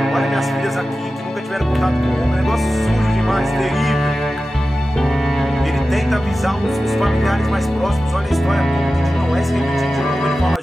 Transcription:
Already playing: A2 C#3 E3 A3 C#4 E4 A4 C#5 A5
0.34 A3
0.77 C#4
1.19 A3
1.59 D2 A2 B2 A3 D4 F#4 F#5
2.03 A3
2.24 D2
2.45 A2 D4
2.87 A1 A3
3.29 C#3 A3 F#4 D5
3.71 D2 D3 A3
4.13 D4
4.54 C#2 A3
4.96 D2 B2 C#3 A3 B3 G4 B4
5.39 A3
5.59 D2
5.81 D2 B2 B3
6.23 G2 A3
6.64 A2 A3 B3 C#4
7.06 D2 A3
7.48 B3
7.89 D2 A3
8.30 E2 B2 C#3 G#3 B3 E4 G#4 E5 B5
8.73 G#3
8.93 E2
9.15 B2 B3
9.56 C#3 G#3
9.97 D3 G#3 B3 F#4
10.40 E2 E3 G#3

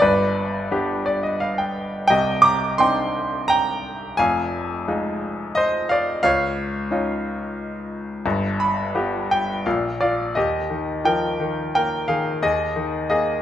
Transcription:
0.00 G1 G2 B4 D5
0.71 B3 D4 G4
1.06 D5
1.23 D#5
1.40 F5
1.58 G5
2.08 C2 C3 D#5 G5
2.42 A#5 D6
2.78 C4 D4 D#4 G5 C6
3.48 G5 A#5
4.17 F1 F2 F5 G#5
4.88 G#3 D#4 F4
5.55 C5 D#5
5.89 D5 F5
6.23 C#2 C#5 F5
6.91 C#4 D#4 F4
8.26 G1 G2
8.60 B5
8.95 B3 F4 G4
9.31 G5
9.66 A#1 A#2 F5
10.01 F4 D5 F5
10.35 D#2 G4 D#5
10.70 D#3
11.05 F3 A#4 G5
11.40 D#3
11.75 A#3 A#4 G5
12.08 D#3 G#4 F5
12.42 D#2 G#4 D#5
12.76 D#3
13.10 A#3 G#4 D#5

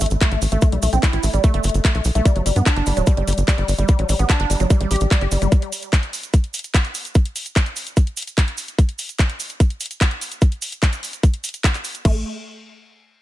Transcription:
Already playing: impact
0.00 A1 A3, open hi-hat, cabasa
0.06 closed hi-hat
0.10 A1, closed hi-hat, cabasa
0.21 A3, kick, clap, closed hi-hat, cabasa
0.32 A1 A3, closed hi-hat
0.42 A1, open hi-hat, cabasa
0.52 A1 A3, closed hi-hat, cabasa
0.61 A3, kick, closed hi-hat, cabasa
0.72 B1 G3, closed hi-hat
0.82 B1 A3, open hi-hat, cabasa
0.93 B1 C4, closed hi-hat, cabasa
1.03 E4, kick, clap, closed hi-hat, cabasa
1.13 A1 E4, closed hi-hat
1.23 A1 A3, open hi-hat, cabasa
1.34 A1 G3, closed hi-hat, cabasa
1.44 A3, kick, closed hi-hat, cabasa
1.54 G1 A3, closed hi-hat
1.64 G1 A3, open hi-hat, cabasa
1.69 closed hi-hat
1.74 G1, closed hi-hat, cabasa
1.85 A3, kick, clap, closed hi-hat, cabasa
1.95 B1 A3, closed hi-hat
2.04 B1, open hi-hat, cabasa
2.15 B1 A3, closed hi-hat, cabasa
2.25 G3, kick, closed hi-hat, cabasa
2.36 G1 F#3, closed hi-hat
2.46 G1 G3, open hi-hat, cabasa
2.56 G2 B3, closed hi-hat, cabasa
2.66 D4, kick, clap, closed hi-hat, cabasa
2.76 G1 D4, closed hi-hat
2.86 G1 G3, open hi-hat, cabasa
2.97 D1 F#3, closed hi-hat, cabasa
3.07 G3, kick, closed hi-hat, cabasa
3.17 G1 G3, closed hi-hat
3.27 G1 G3, open hi-hat, cabasa
3.33 closed hi-hat
3.38 G1, closed hi-hat, cabasa
3.48 G3, kick, clap, closed hi-hat, cabasa
3.58 G1 G3, closed hi-hat
3.68 G1, open hi-hat, cabasa
3.78 G1 G3, closed hi-hat, cabasa
3.88 G3, kick, closed hi-hat, cabasa
3.99 A1 F#3, closed hi-hat
4.09 A1 G3, open hi-hat, cabasa
4.19 A1 B3, closed hi-hat, cabasa
4.29 D4, kick, clap, closed hi-hat, cabasa
4.40 G1 D4, closed hi-hat
4.50 G1 G3, open hi-hat, cabasa
4.60 G1 F#3, closed hi-hat, cabasa
4.70 G3, kick, closed hi-hat, cabasa
4.80 A1 G3, closed hi-hat
4.91 A1 G4, open hi-hat, cabasa
4.96 closed hi-hat
5.00 A1, closed hi-hat, cabasa
5.11 G3, kick, clap, closed hi-hat, cabasa
5.21 G1 G4, closed hi-hat
5.31 G1 G3, open hi-hat, cabasa
5.42 G1 G3, closed hi-hat, cabasa
5.52 kick, closed hi-hat, cabasa
5.62 closed hi-hat
5.72 open hi-hat, cabasa
5.82 closed hi-hat, cabasa
5.93 kick, clap, closed hi-hat, cabasa
6.03 closed hi-hat
6.13 open hi-hat, cabasa
6.23 closed hi-hat, cabasa
6.34 kick, closed hi-hat, cabasa
6.44 closed hi-hat
6.54 open hi-hat, cabasa
6.59 closed hi-hat
6.64 closed hi-hat, cabasa
6.74 kick, clap, closed hi-hat, cabasa
6.85 closed hi-hat
6.95 open hi-hat, cabasa
7.05 closed hi-hat, cabasa
7.15 kick, closed hi-hat, cabasa
7.25 closed hi-hat
7.36 open hi-hat, cabasa
7.46 closed hi-hat, cabasa
7.56 kick, clap, closed hi-hat, cabasa
7.66 closed hi-hat
7.76 open hi-hat, cabasa
7.87 closed hi-hat, cabasa
7.97 kick, closed hi-hat, cabasa
8.07 closed hi-hat
8.17 open hi-hat, cabasa
8.22 closed hi-hat
8.27 closed hi-hat, cabasa
8.38 kick, clap, closed hi-hat, cabasa
8.48 closed hi-hat
8.57 open hi-hat, cabasa
8.68 closed hi-hat, cabasa
8.79 kick, closed hi-hat, cabasa
8.89 closed hi-hat
8.99 open hi-hat, cabasa
9.09 closed hi-hat, cabasa
9.19 kick, clap, closed hi-hat, cabasa
9.30 closed hi-hat
9.40 open hi-hat, cabasa
9.49 closed hi-hat, cabasa
9.60 kick, closed hi-hat, cabasa
9.70 closed hi-hat
9.80 open hi-hat, cabasa
9.86 closed hi-hat
9.91 closed hi-hat, cabasa
10.01 kick, clap, closed hi-hat, cabasa
10.11 closed hi-hat
10.21 open hi-hat, cabasa
10.32 closed hi-hat, cabasa
10.41 kick, closed hi-hat, cabasa
10.52 closed hi-hat
10.62 open hi-hat, cabasa
10.72 closed hi-hat, cabasa
10.83 kick, clap, closed hi-hat, cabasa
10.93 closed hi-hat, cabasa
11.03 open hi-hat, cabasa
11.13 closed hi-hat, cabasa
11.23 kick, closed hi-hat, cabasa
11.34 closed hi-hat
11.44 open hi-hat, cabasa
11.49 closed hi-hat
11.54 closed hi-hat, cabasa
11.64 kick, clap, closed hi-hat, cabasa
11.74 clap, closed hi-hat, cabasa
11.84 open hi-hat, cabasa
11.95 closed hi-hat, cabasa
12.05 A1 A3, kick, crash

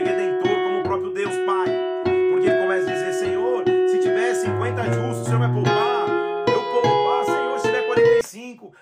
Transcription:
Already playing: F#2 F#4
0.05 E4
0.45 F#4
0.85 F#2
1.26 F#4
1.66 E4
2.05 F#2 F#4
2.47 E4
2.87 F#4
3.25 F#2
3.66 F#4
4.05 E4
4.45 G#2
4.85 A#2
5.26 B2
5.65 C#3 F3 F4 G#4
6.07 F4
6.47 B4
6.84 C#3 G#4
7.27 F4
7.64 A4
7.96 A#4
8.03 C#3 B4

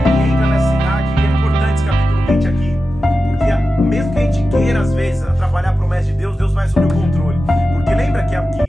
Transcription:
0.05 C2 C3 E3 G3 C4 E4 G4 E5
0.25 C4 E4 G4
0.43 G3 C4 E4 G4
0.79 G3 C4 E4 G4
1.17 D2 C3 G3 C4 E4 G4
1.35 C4 E4 G4
1.54 G3 C4 E4 G4
1.91 G1 G3 C4 E4 G4
2.28 F1 F3 A#3 D4 D5
3.03 F1 F5
3.41 G1 E5
3.78 F3 A#3 D4
4.16 G1 D5
4.53 F1 G3 C4 E4 C5
5.28 F1
5.66 G1
6.40 G1
6.76 F1 E3 F3 D4 D5
7.49 F1 F5
7.87 G1 E5
8.59 G1 D5

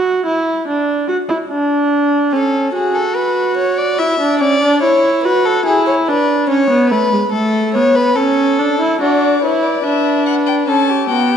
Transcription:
Already playing: F#4
0.26 E4
0.68 D4
1.08 F#4
1.29 E4
1.50 D4
2.32 C#4 A4
2.74 F#4 G#4
2.95 A4
3.15 B4
3.57 C#5
3.78 D5
3.98 E4 E5
4.20 D4
4.39 C#4 D5
4.62 D4
4.82 E4 C#5
5.24 F#4 B4
5.46 A4
5.66 E4 G#4
5.86 C#5
6.08 D4 B4
6.50 C#4 C#5
6.70 B3
6.90 A3 B4
7.12 G#3
7.32 A3 A4
7.74 B3 C#5
7.96 B4
8.16 C#4 A4
8.59 D4
8.80 E4
9.00 D4 F#4 D5
9.43 E4 B4 C#5
9.63 D5
9.84 D4 E5
10.26 F#5
10.46 G5
10.67 C#4 A4 A5
10.89 G4
11.09 B3 F#4 G5
11.31 G4

